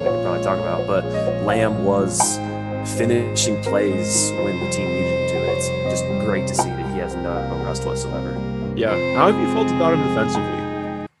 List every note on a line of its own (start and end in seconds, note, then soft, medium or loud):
0.00 2.22 C#4 medium
0.00 2.18 C#5 medium
0.06 2.23 A#1 medium
0.06 2.19 A#2 medium
0.06 4.34 G#3 medium
0.06 4.39 G#3 medium
0.06 2.22 F4 medium
0.06 0.77 C#5 medium
0.31 0.69 G#3 soft
0.55 0.93 F4 soft
0.79 1.17 C#5 medium
1.03 1.41 G#4 medium
1.14 1.48 D#5 medium
1.27 1.65 C#5 medium
1.49 1.89 F4 medium
1.49 2.17 F5 medium
1.75 2.13 G#3 medium
1.98 2.22 F3 soft
2.20 4.40 G#1 medium
2.20 4.35 G#2 medium
2.20 4.39 D#4 medium
2.20 6.56 C5 medium
2.20 6.60 D#5 medium
2.20 3.61 G5 medium
2.48 2.86 G#3 medium
2.71 3.09 C4 medium
2.95 3.33 C5 medium
3.19 3.57 G#4 medium
3.43 3.81 C5 medium
3.66 4.05 C4 medium
3.66 4.34 A#4 medium
3.91 4.29 G#3 medium
4.15 4.39 D#3 soft
4.37 6.62 F1 medium
4.37 6.55 F2 medium
4.37 7.24 G3 medium
4.37 8.88 G4 medium
4.37 5.09 C5 medium
4.61 5.01 G3 medium
4.86 5.26 C4 medium
5.11 5.50 C5 medium
5.35 5.75 G4 soft
5.48 5.82 C#5 medium
5.61 6.00 C5 soft
5.84 6.24 C4 soft
5.84 6.56 D#5 medium
6.10 6.50 G3 soft
6.34 6.60 C3 soft
6.58 8.83 C2 medium
6.58 8.87 C2 medium
6.58 8.63 A#4 medium
6.58 8.88 A#4 medium
6.58 7.31 G5 medium
6.84 7.25 G3 soft
7.10 7.51 C4 soft
7.35 7.75 A#3 medium
7.35 7.76 A#4 soft
7.35 8.08 F5 medium
7.60 8.01 G4 soft
7.73 8.11 G#3 medium
7.86 8.27 A#4 soft
8.11 8.88 A#3 medium
8.11 8.52 C4 soft
8.36 8.77 G3 soft
8.62 8.87 G2 soft
8.87 11.07 F1 medium
8.87 11.04 F2 medium
8.87 11.04 G#3 medium
8.87 10.37 C4 loud
8.87 9.26 C5 medium
8.87 11.07 G5 medium
9.24 9.61 G#3 medium
9.24 11.07 G#4 medium
9.62 9.97 G#3 soft
9.99 10.57 G#3 soft
10.35 11.07 D#4 loud
10.35 10.94 G5 medium
10.72 11.07 G#3 medium